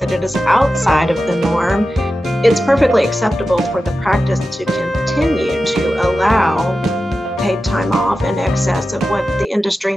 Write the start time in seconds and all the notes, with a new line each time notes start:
Already playing: C3
0.06 G1 C4 D#4 G4 C5, snare, closed hi-hat
0.34 A#1 C4 D#4 G4 C5 D#5, finger snap, snare, closed hi-hat, high conga
0.61 C2 C4 D#4 G4 D#5, kick, snare, closed hi-hat
0.75 D#4 G4 C5 D#5
0.82 A4
0.88 D#2 D#3 A#3 D#4 G4 A#4 D#5, kick, closed hi-hat, muted conga
1.15 D2 A#3 D#4 G4 D#5, closed hi-hat, muted conga
1.30 snare
1.42 D2 A#3 D#4 G4 A#4 D#5, finger snap, snare, closed hi-hat, high conga
1.68 D#2 A#3 D#4 G4 D#5, kick, closed hi-hat, high conga
1.96 F2 A3 C4 F4 G4 C5, kick, closed hi-hat
2.23 C2 A3 C4 F4 C5, snare, closed hi-hat
2.49 G2 A3 C4 F4 A4 C5 D#5 F5, finger snap, snare, closed hi-hat, high conga
2.77 F2 A3 C4 F4 D5, kick, closed hi-hat
2.90 F4 A4 C5 F5
3.03 A#1 A#2 A#3 D4 F4 D5, closed hi-hat, muted conga
3.30 A1 A#3 D4 F4 D5, kick, closed hi-hat, muted conga, low conga
3.46 snare
3.57 G1 A#3 D4 F4 A#4 D5 F5, finger snap, snare, closed hi-hat, high conga
3.74 high conga
3.85 F1 A#3 D4 F4 D5, kick, closed hi-hat, high conga
4.00 A#1
4.12 C2 C3 C4 D#4 G4 D#5, kick, closed hi-hat
4.39 C4 D#4 G4 D#5, snare, closed hi-hat
4.67 A#1 C4 D#4 G4 C5 D#5, finger snap, snare, closed hi-hat, high conga
4.93 C2 C4 D#4 G4 D#5, kick, snare, closed hi-hat, muted conga
5.08 D#4 G4 C5 D#5
5.21 D#2 D#3 A#3 D#4 G4 A#4 D#5, kick, closed hi-hat, muted conga
5.48 D2 A#3 D#4 G4 D#5, closed hi-hat, muted conga
5.64 snare
5.74 D2 A#3 D#4 G4 A#4 D#5, finger snap, snare, closed hi-hat, high conga
6.02 D#2 A#3 D#4 G4 D#5, kick, closed hi-hat, high conga
6.28 F2 A3 C4 F4 G4 C5, kick, closed hi-hat
6.55 C2 A3 C4 F4 C5, snare, closed hi-hat
6.82 G2 A3 C4 F4 A4 C5, finger snap, snare, closed hi-hat, high conga
6.86 C5 F5
7.10 F2 A3 C4 F4 C5, kick, closed hi-hat, muted conga
7.25 F4 A4 C5 F5
7.37 A#1 A#2 A#3 D4 F4 D5, closed hi-hat, muted conga
7.66 A1 A#3 D4 F4 G4 D5, kick, closed hi-hat, muted conga, low conga
7.81 snare
7.92 G1 A#3 D4 F4 A#4 D5 F5, finger snap, snare, closed hi-hat, high conga
8.19 A#1 A#3 D4 F4 A#4 A#5, kick, open hi-hat, high conga
8.47 C2 C3 C4 D#4 G4 D#5, kick, closed hi-hat
8.73 G1 C4 D#4 G4 D#5, snare, closed hi-hat
9.01 A#1 C4 D#4 G4 C5 D#5, finger snap, snare, closed hi-hat, high conga
9.28 C2 C4 D#4 G4 D5, kick, snare, closed hi-hat